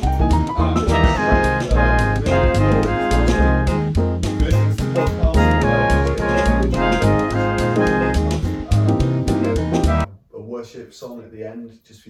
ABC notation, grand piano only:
X:1
M:4/4
L:1/8
Q:"Swing" 1/4=214
K:Fm
V:1 name="Grand piano"
[_g=g] [=E,B,^Da] b =b [E,_B,Dc'] =e' z2 | z [F,A,CEA] z6 | z3 [F,A,CEA] z4 | [F,A,CEA] z3 [F,A,CEB] z3 |
z6 [F,A,CEA]2 | z6 [F,A,B,DA] z | z6 z [F,A,CEA]- | [F,A,CEA]2 z4 z [=E,B,C_EG]- |
[=E,B,C_EG]2 [=E,B,C^DG] z2 [E,B,CDG] z2 |]